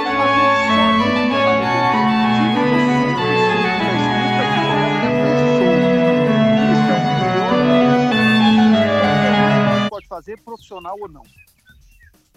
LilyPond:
<<
  \new Staff \with { instrumentName = "Violin" } { \time 4/4 \key a \mixolydian \tempo 4 = 97 fis''16 gis''16 a''8 cis'''8 b''16 a''16 gis''16 fis''16 a''8 b''16 a''16 gis''8 | b''4 a''4 gis''2 | e''2 e''8 fis''4. | d''16 e''16 fis''8 a''8 gis''16 fis''16 e''16 d''16 fis''8 gis''16 e''16 d''8 | }
  \new Staff \with { instrumentName = "Violin" } { \time 4/4 \key a \mixolydian cis''4 e''8 d''8 cis''8 fis'4. | d'16 e'16 fis'8 a'8 gis'16 fis'16 e'16 d'16 fis'8 gis'16 e'16 d'8 | r1 | r1 | }
  \new Staff \with { instrumentName = "Viola" } { \time 4/4 \key a \mixolydian cis'4 a8 b8 cis'4 a4 | b4 fis4 gis2 | b2 a4 gis8 fis8 | b4 a4 gis2 | }
  \new Staff \with { instrumentName = "Cello" } { \clef bass \time 4/4 \key a \mixolydian a,4 fis,8 gis,8 a,8 b,8 cis8 b,8 | d8 cis8 b,8 a,8 b,4 cis8 d8 | b,16 cis16 d8 fis8 e16 d16 cis16 b,16 d8 e16 cis16 b,8 | d8 cis8 b,8 a,8 gis,8 d8 cis8 b,8 | }
>>